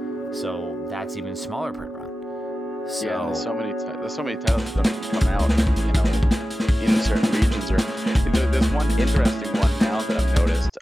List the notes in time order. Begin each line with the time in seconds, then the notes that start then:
Already playing: B3 D4 F#4 G#4 C#5
1.53 B3 D4 F#4 G#4 C#5
4.47 A3 C#4 E4 G#4 C#5, kick, closed hi-hat
4.57 snare
4.66 closed hi-hat
4.75 A1
4.84 snare, closed hi-hat
4.93 closed hi-hat
5.03 closed hi-hat
5.12 snare
5.21 E1, kick, closed hi-hat
5.39 C#2, closed hi-hat
5.49 snare
5.58 snare, closed hi-hat
5.67 kick
5.76 A1, snare, closed hi-hat
5.95 A3 C#4 E4 G#4 C#5, kick, closed hi-hat
6.04 snare
6.13 closed hi-hat
6.23 A1, kick
6.31 snare, closed hi-hat
6.50 closed hi-hat
6.60 snare
6.69 kick, open hi-hat
6.87 snare, closed hi-hat
6.91 snare, closed hi-hat
6.96 snare, closed hi-hat
7.05 A1, closed hi-hat
7.15 snare
7.23 snare, closed hi-hat
7.32 snare, closed hi-hat
7.42 A3 C#4 E4 G#4 C#5, kick, closed hi-hat
7.51 snare
7.61 closed hi-hat
7.70 A1
7.78 snare, closed hi-hat
7.88 closed hi-hat
7.97 closed hi-hat
8.06 snare
8.15 E1, kick, closed hi-hat
8.34 C#2, snare, closed hi-hat
8.53 closed hi-hat
8.61 snare, closed hi-hat
8.71 A1
8.80 closed hi-hat
8.89 A3 C#4 E4 G#4 C#5, closed hi-hat
8.99 snare
9.07 closed hi-hat
9.16 A1, kick
9.25 snare, closed hi-hat
9.44 closed hi-hat
9.54 snare
9.62 kick, open hi-hat
9.81 snare, closed hi-hat
9.91 snare
10.00 closed hi-hat
10.09 snare
10.18 B1, closed hi-hat
10.28 closed hi-hat
10.36 B3 D4 F#4 G#4 C#5, kick, closed hi-hat
10.46 snare
10.55 closed hi-hat
10.64 B1